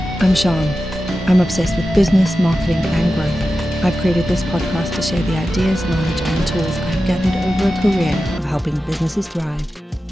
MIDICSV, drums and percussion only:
0, 0, Header, 1, 2, 480
1, 0, Start_track
1, 0, Key_signature, 2, "minor"
1, 0, Tempo, 881057
1, 1061, Time_signature, 4, 2, 24, 8
1, 4567, End_track
2, 0, Start_track
2, 0, Title_t, "Drums"
2, 106, Note_on_c, 9, 51, 83
2, 160, Note_off_c, 9, 51, 0
2, 419, Note_on_c, 9, 51, 66
2, 473, Note_off_c, 9, 51, 0
2, 587, Note_on_c, 9, 51, 91
2, 594, Note_on_c, 9, 38, 112
2, 641, Note_off_c, 9, 51, 0
2, 648, Note_off_c, 9, 38, 0
2, 897, Note_on_c, 9, 36, 101
2, 899, Note_on_c, 9, 51, 66
2, 951, Note_off_c, 9, 36, 0
2, 954, Note_off_c, 9, 51, 0
2, 1062, Note_on_c, 9, 36, 105
2, 1063, Note_on_c, 9, 51, 89
2, 1116, Note_off_c, 9, 36, 0
2, 1117, Note_off_c, 9, 51, 0
2, 1374, Note_on_c, 9, 51, 67
2, 1375, Note_on_c, 9, 36, 99
2, 1428, Note_off_c, 9, 51, 0
2, 1430, Note_off_c, 9, 36, 0
2, 1542, Note_on_c, 9, 51, 88
2, 1550, Note_on_c, 9, 38, 106
2, 1597, Note_off_c, 9, 51, 0
2, 1604, Note_off_c, 9, 38, 0
2, 1856, Note_on_c, 9, 51, 68
2, 1857, Note_on_c, 9, 36, 103
2, 1910, Note_off_c, 9, 51, 0
2, 1911, Note_off_c, 9, 36, 0
2, 2024, Note_on_c, 9, 51, 90
2, 2079, Note_off_c, 9, 51, 0
2, 2337, Note_on_c, 9, 36, 97
2, 2339, Note_on_c, 9, 51, 69
2, 2391, Note_off_c, 9, 36, 0
2, 2393, Note_off_c, 9, 51, 0
2, 2430, Note_on_c, 9, 38, 32
2, 2484, Note_off_c, 9, 38, 0
2, 2502, Note_on_c, 9, 51, 90
2, 2509, Note_on_c, 9, 38, 105
2, 2557, Note_off_c, 9, 51, 0
2, 2564, Note_off_c, 9, 38, 0
2, 2816, Note_on_c, 9, 51, 68
2, 2817, Note_on_c, 9, 36, 103
2, 2870, Note_off_c, 9, 51, 0
2, 2871, Note_off_c, 9, 36, 0
2, 2980, Note_on_c, 9, 51, 96
2, 2982, Note_on_c, 9, 36, 102
2, 3035, Note_off_c, 9, 51, 0
2, 3037, Note_off_c, 9, 36, 0
2, 3295, Note_on_c, 9, 51, 59
2, 3350, Note_off_c, 9, 51, 0
2, 3465, Note_on_c, 9, 51, 81
2, 3472, Note_on_c, 9, 38, 104
2, 3519, Note_off_c, 9, 51, 0
2, 3526, Note_off_c, 9, 38, 0
2, 3777, Note_on_c, 9, 51, 63
2, 3778, Note_on_c, 9, 36, 103
2, 3831, Note_off_c, 9, 51, 0
2, 3832, Note_off_c, 9, 36, 0
2, 3942, Note_on_c, 9, 51, 80
2, 3997, Note_off_c, 9, 51, 0
2, 4258, Note_on_c, 9, 51, 65
2, 4313, Note_off_c, 9, 51, 0
2, 4423, Note_on_c, 9, 51, 84
2, 4430, Note_on_c, 9, 38, 113
2, 4478, Note_off_c, 9, 51, 0
2, 4485, Note_off_c, 9, 38, 0
2, 4567, End_track
0, 0, End_of_file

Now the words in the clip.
I'm Sean. I'm obsessed with business, marketing, and growth. I've created this podcast to share the ideas, knowledge, and tools I've gathered over a career of helping businesses thrive.